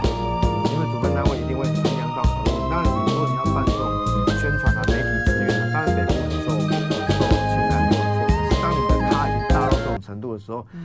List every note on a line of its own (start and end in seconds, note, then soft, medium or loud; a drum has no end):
0.01 0.32 A#1 medium
0.01 0.99 A#2 medium
0.01 0.32 F4 medium
0.01 0.32 G#4 medium
0.01 0.32 A#4 medium
0.01 1.23 D5 medium
0.01 1.23 A#5 loud
0.01 1.23 D6 medium
0.01 kick loud
0.01 snare loud
0.01 closed hi-hat medium
0.01 muted conga soft
0.01 low conga medium
0.05 0.32 D5 medium
0.42 0.58 G#2 medium
0.42 0.81 F4 medium
0.42 0.81 G#4 medium
0.42 0.81 A#4 medium
0.42 0.81 D5 medium
0.42 kick medium
0.42 closed hi-hat medium
0.53 high conga medium
0.64 0.92 A#2 loud
0.64 snare medium
0.64 closed hi-hat medium
0.64 muted conga soft
0.64 high conga medium
1.02 1.19 F2 medium
1.02 1.24 F4 medium
1.02 1.25 G#4 medium
1.02 1.24 A#4 medium
1.02 1.26 D5 medium
1.02 closed hi-hat medium
1.02 muted conga soft
1.02 high conga medium
1.25 1.53 D#2 loud
1.25 2.20 D#3 medium
1.25 2.29 D#4 medium
1.25 1.34 F4 medium
1.25 2.29 A#4 medium
1.25 2.29 D#5 loud
1.25 2.44 D#5 medium
1.25 2.44 D#6 medium
1.25 kick medium
1.25 snare loud
1.25 closed hi-hat medium
1.25 muted conga soft
1.25 high conga medium
1.32 2.32 G4 medium
1.63 2.07 D#3 medium
1.63 closed hi-hat medium
1.63 muted conga soft
1.74 closed hi-hat medium
1.74 high conga medium
1.85 2.49 A#5 medium
1.85 snare loud
1.85 closed hi-hat medium
1.85 muted conga soft
1.85 high conga medium
2.24 2.40 B1 medium
2.24 kick medium
2.24 closed hi-hat medium
2.36 low conga medium
2.45 2.74 C2 loud
2.45 3.42 C3 medium
2.45 2.74 E4 medium
2.45 2.74 G4 medium
2.45 2.74 C5 medium
2.45 3.65 E5 medium
2.45 2.74 E5 medium
2.45 2.97 C6 medium
2.45 3.65 E6 medium
2.45 kick loud
2.45 snare loud
2.45 closed hi-hat medium
2.45 muted conga soft
2.45 low conga medium
2.84 3.01 G2 medium
2.84 3.23 E4 medium
2.84 3.23 G4 medium
2.84 3.23 C5 medium
2.84 3.23 G5 medium
2.84 kick medium
2.84 closed hi-hat medium
2.84 muted conga soft
2.96 3.69 C#6 medium
2.96 high conga medium
3.06 3.34 C3 loud
3.06 snare loud
3.06 closed hi-hat medium
3.06 high conga medium
3.26 closed hi-hat soft
3.44 3.61 G1 medium
3.44 3.67 C4 medium
3.44 3.67 E4 medium
3.44 3.67 G4 medium
3.44 3.68 G5 medium
3.44 closed hi-hat medium
3.44 high conga medium
3.67 3.95 G#1 loud
3.67 4.63 G#2 medium
3.67 4.71 D#4 medium
3.67 4.71 G#4 medium
3.67 4.86 C5 medium
3.67 4.71 C5 medium
3.67 4.71 D#5 medium
3.67 4.86 C6 medium
3.67 4.32 D#6 loud
3.67 kick medium
3.67 snare loud
3.67 closed hi-hat medium
3.67 muted conga soft
3.67 high conga soft
4.06 4.22 A#1 medium
4.06 closed hi-hat medium
4.06 muted conga soft
4.15 high conga medium
4.27 4.56 G#1 medium
4.27 4.89 G6 loud
4.27 snare loud
4.27 closed hi-hat medium
4.27 muted conga soft
4.27 high conga medium
4.66 4.82 A1 medium
4.66 kick medium
4.66 closed hi-hat medium
4.66 muted conga soft
4.78 low conga medium
4.87 5.16 A#1 loud
4.87 5.83 A#2 medium
4.87 5.16 F4 medium
4.87 5.16 G#4 medium
4.87 5.16 A#4 medium
4.87 5.16 D5 medium
4.87 6.07 F5 medium
4.87 6.07 F6 medium
4.87 6.06 G#6 loud
4.87 kick loud
4.87 snare loud
4.87 closed hi-hat medium
4.87 muted conga soft
4.87 low conga medium
5.26 5.43 G#2 medium
5.26 5.65 F4 medium
5.26 5.65 G#4 medium
5.26 5.65 A#4 medium
5.26 5.66 C5 medium
5.26 kick loud
5.26 closed hi-hat medium
5.26 muted conga soft
5.38 high conga medium
5.48 5.77 A#2 medium
5.48 snare loud
5.48 closed hi-hat medium
5.48 muted conga soft
5.48 high conga medium
5.86 6.03 F2 medium
5.86 6.09 F4 medium
5.86 6.09 G#4 medium
5.86 6.06 A#4 medium
5.86 6.09 F5 loud
5.86 closed hi-hat medium
5.86 muted conga soft
5.86 high conga medium
6.08 6.37 D#2 loud
6.08 7.04 D#3 medium
6.08 7.12 D#4 medium
6.08 7.12 G4 medium
6.08 7.12 A#4 medium
6.08 6.17 D5 medium
6.08 7.28 D#5 medium
6.08 7.28 D#6 medium
6.08 kick medium
6.08 snare loud
6.08 closed hi-hat medium
6.08 muted conga soft
6.08 high conga medium
6.15 7.15 D#5 loud
6.29 snare soft
6.48 6.91 D#3 loud
6.48 closed hi-hat medium
6.48 muted conga soft
6.58 closed hi-hat medium
6.58 high conga medium
6.68 6.77 G5 medium
6.68 6.82 G6 medium
6.68 snare medium
6.68 muted conga soft
6.68 high conga medium
6.90 snare medium
6.98 7.08 G5 medium
6.98 7.07 G6 medium
7.07 7.24 G1 medium
7.07 8.29 G#5 loud
7.07 8.28 G#6 medium
7.07 snare medium
7.07 muted conga soft
7.07 low conga medium
7.20 snare medium
7.20 low conga medium
7.29 7.58 G#1 loud
7.29 8.25 G#2 medium
7.29 8.23 C4 medium
7.29 8.23 D#4 medium
7.29 8.23 G#4 medium
7.29 9.67 G#4 medium
7.29 8.23 C5 medium
7.29 9.67 D#5 medium
7.29 8.23 D#5 medium
7.29 9.67 C6 medium
7.29 kick loud
7.29 snare loud
7.29 closed hi-hat medium
7.29 muted conga soft
7.29 low conga medium
7.69 7.85 D#2 medium
7.69 closed hi-hat medium
7.69 muted conga soft
7.80 high conga medium
7.90 8.18 G#2 loud
7.90 snare loud
7.90 closed hi-hat medium
7.90 muted conga soft
7.90 high conga medium
8.28 8.45 D#2 medium
8.28 8.50 A#5 loud
8.28 8.51 A#6 medium
8.28 kick medium
8.28 closed hi-hat medium
8.28 muted conga soft
8.28 high conga medium
8.50 8.79 C2 loud
8.50 9.02 C6 loud
8.50 8.96 C7 medium
8.50 kick medium
8.50 snare loud
8.50 closed hi-hat medium
8.70 snare soft
8.88 9.05 A#1 medium
8.88 9.27 C4 medium
8.88 9.27 D#4 medium
8.88 9.27 G#4 medium
8.88 9.27 C5 medium
8.88 9.27 D#5 medium
8.88 kick medium
8.88 closed hi-hat medium
8.99 9.41 G#5 loud
8.99 9.38 G#6 medium
8.99 high conga medium
9.11 9.38 G#1 medium
9.11 snare loud
9.11 closed hi-hat medium
9.11 high conga medium
9.39 9.53 G#5 medium
9.39 9.49 G#6 medium
9.49 9.65 A1 medium
9.49 9.65 C4 medium
9.49 9.65 D#4 medium
9.49 9.65 G#4 medium
9.49 9.65 C5 medium
9.49 9.65 F5 medium
9.49 9.69 G5 loud
9.49 9.66 G6 medium
9.49 kick medium
9.49 closed hi-hat medium
9.49 muted conga soft
9.49 low conga medium
9.61 closed hi-hat soft
9.61 low conga medium
9.65 9.75 E5 medium
9.65 9.71 E6 medium
9.69 9.97 A#1 medium
9.69 9.97 A#2 medium
9.69 9.97 C#4 medium
9.69 9.97 F4 medium
9.69 9.97 A#4 medium
9.69 9.97 C#5 medium
9.69 9.97 F5 medium
9.69 9.97 F5 loud
9.69 9.97 A#5 medium
9.69 9.97 F6 medium
9.69 kick loud
9.69 snare loud
9.69 closed hi-hat medium
9.69 muted conga soft
9.69 low conga medium